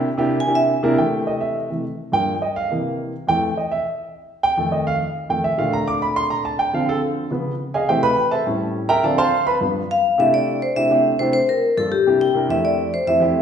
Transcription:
0.18 0.38 C3 medium
0.18 0.38 A#3 medium
0.18 0.38 D4 medium
0.18 0.39 E4 medium
0.18 0.39 G4 loud
0.40 0.54 G#5 loud
0.47 0.72 C3 medium
0.47 0.72 A#3 medium
0.47 0.72 D4 medium
0.47 0.73 E4 medium
0.47 0.73 G4 medium
0.55 0.64 E5 medium
0.83 0.96 C3 medium
0.83 0.98 A#3 medium
0.83 0.98 D4 medium
0.83 0.98 E4 medium
0.83 0.98 A#4 loud
0.97 1.68 C3 medium
0.97 1.69 E3 medium
0.97 1.69 A3 medium
0.97 1.25 G5 medium
1.27 1.41 D#5 medium
1.41 1.55 E5 medium
1.70 1.83 C3 soft
1.70 1.83 E3 soft
1.70 1.83 A3 medium
2.12 2.32 G2 medium
2.12 2.32 F3 medium
2.12 2.32 A#3 medium
2.12 2.40 G5 loud
2.42 2.56 D#5 medium
2.56 2.70 F5 medium
2.70 3.11 C3 medium
2.70 3.12 E3 medium
2.70 3.12 A#3 medium
3.27 3.47 F2 medium
3.27 3.47 E3 medium
3.27 3.48 A3 medium
3.27 3.55 G5 loud
3.57 3.71 D#5 medium
3.71 3.85 E5 medium
4.43 4.70 G5 loud
4.57 4.99 F2 medium
4.57 4.99 D#3 medium
4.57 4.99 A3 medium
4.72 4.86 D#5 medium
4.87 4.95 F5 loud
5.29 5.42 F2 medium
5.29 5.43 D#3 soft
5.29 5.43 A3 medium
5.29 5.44 G5 medium
5.44 5.58 E5 medium
5.58 6.69 A#2 medium
5.58 6.70 D3 medium
5.58 6.70 A3 medium
5.58 5.73 F5 medium
5.73 5.87 A#5 loud
5.88 6.01 D6 loud
6.02 6.16 B5 loud
6.16 6.30 C6 loud
6.30 6.44 A#5 loud
6.45 6.59 A5 medium
6.59 6.73 G5 loud
6.73 7.28 D3 medium
6.73 7.29 F3 medium
6.73 7.29 C4 medium
6.73 6.88 F5 medium
6.89 6.97 A4 loud
7.31 7.50 C#3 medium
7.31 7.50 F3 medium
7.31 7.51 B3 medium
7.74 7.88 G#4 medium
7.74 7.89 D#5 medium
7.74 7.89 F5 medium
7.74 7.88 G#5 medium
7.88 8.08 C3 medium
7.88 8.08 E3 medium
7.88 8.08 A3 medium
7.88 8.03 G4 medium
7.88 8.03 C5 medium
7.88 8.03 E5 medium
7.88 8.03 G5 medium
8.03 8.30 B4 medium
8.03 8.30 B5 loud
8.31 8.46 A4 medium
8.31 8.46 C5 medium
8.31 8.46 E5 medium
8.31 8.46 A5 medium
8.46 8.87 A2 medium
8.46 8.87 G3 medium
8.46 8.88 C#4 medium
8.89 9.03 A#4 medium
8.89 9.03 E5 medium
8.89 9.03 G5 loud
8.89 9.03 A#5 loud
9.03 9.22 D3 medium
9.03 9.23 F3 medium
9.03 9.23 C4 medium
9.03 9.18 A4 medium
9.03 9.18 D5 medium
9.03 9.17 F5 medium
9.03 9.17 A5 medium
9.18 9.45 C5 loud
9.18 9.45 F5 loud
9.18 9.45 A5 loud
9.18 9.45 C6 loud
9.47 9.56 B4 medium
9.47 9.55 B5 loud
9.61 9.80 G2 medium
9.61 9.80 F3 medium
9.61 9.81 B3 medium
9.91 10.20 F5 loud
10.18 10.59 C3 medium
10.18 10.59 A3 medium
10.18 10.59 D4 medium
10.18 10.59 E4 medium
10.18 10.59 G4 medium
10.18 10.34 E5 medium
10.34 10.60 D5 medium
10.62 10.76 C5 medium
10.76 10.86 C3 medium
10.76 10.86 A3 medium
10.76 10.86 D4 medium
10.76 10.86 E4 medium
10.76 10.87 G4 medium
10.76 11.17 E5 medium
10.90 11.11 C3 medium
10.90 11.11 A3 medium
10.90 11.11 D4 medium
10.90 11.11 E4 medium
10.90 11.11 G4 medium
11.19 11.34 C3 medium
11.19 11.34 A3 medium
11.19 11.34 D4 medium
11.19 11.34 E4 medium
11.19 11.35 G4 medium
11.19 11.32 C5 medium
11.33 11.47 C5 loud
11.49 11.76 A#4 medium
11.77 11.92 G2 medium
11.77 11.92 A#3 medium
11.77 11.92 D4 medium
11.77 11.92 F4 medium
11.77 11.92 A4 medium
11.92 12.21 G4 medium
12.07 12.27 C3 medium
12.07 12.27 A#3 medium
12.07 12.27 D4 medium
12.07 12.27 E4 medium
12.07 12.27 G4 medium
12.21 12.48 G5 loud
12.34 12.45 C3 medium
12.34 12.45 A#3 medium
12.34 12.45 D4 medium
12.34 12.45 E4 medium
12.34 12.45 A#4 medium
12.49 12.89 F2 medium
12.49 12.90 A3 medium
12.49 12.90 C4 medium
12.49 12.90 E4 medium
12.49 12.90 G4 medium
12.49 12.57 E5 loud
12.65 12.91 D5 medium
12.94 13.00 C5 medium
13.07 13.17 F2 medium
13.07 13.17 A3 medium
13.07 13.17 C4 medium
13.07 13.17 E4 medium
13.07 13.17 G4 medium
13.07 13.41 E5 loud
13.20 13.41 F2 medium
13.20 13.41 A3 medium
13.20 13.41 C4 medium
13.20 13.41 E4 medium
13.20 13.41 G4 medium

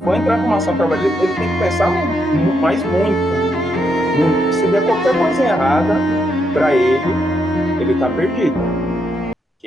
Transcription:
0.03 1.33 F#2 soft
0.03 0.72 D#4 medium
0.49 0.91 A#3 soft
0.71 0.93 C#4 medium
0.91 1.33 A#3 soft
0.91 1.33 D#4 soft
0.91 1.39 F#4 medium
1.37 2.81 F2 soft
1.37 2.10 F4 medium
1.86 2.66 F3 soft
2.11 2.37 D#4 medium
2.36 2.81 A3 soft
2.36 2.81 C4 soft
2.36 2.86 C#4 medium
2.84 5.56 F2 soft
2.84 3.56 A4 medium
3.31 4.03 C3 soft
3.55 3.77 F4 medium
3.76 4.17 F3 soft
3.76 4.17 C4 soft
3.76 4.17 D#4 soft
3.76 4.23 A#4 medium
4.20 4.62 F3 soft
4.20 4.62 C4 soft
4.20 4.62 D#4 soft
4.20 4.92 A4 medium
4.66 5.10 F3 soft
4.90 5.15 F#4 medium
5.12 5.55 F3 soft
5.12 5.56 C4 soft
5.12 5.56 D#4 soft
5.12 5.60 F4 medium
5.60 7.00 F#2 medium
5.60 6.33 D#4 medium
6.08 6.55 A#3 soft
6.32 6.57 C#4 medium
6.56 7.01 A#3 soft
6.56 7.01 C#4 soft
6.56 7.05 F4 medium
7.03 8.56 F2 medium
7.03 7.82 D#4 medium
7.55 8.39 F3 soft
7.80 8.08 C#4 medium
8.06 8.57 A3 soft
8.06 8.60 C4 medium
8.06 8.57 C4 soft
8.55 9.33 A#1 soft
8.55 9.33 F3 soft
8.55 9.33 A#3 soft
8.55 9.33 C#4 soft
8.60 9.33 A#3 medium

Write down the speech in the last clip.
for entrar com uma ação trabalhista, ele tem que pensar mais muito, muito. Se der qualquer coisa errada para ele, ele está perdido. Que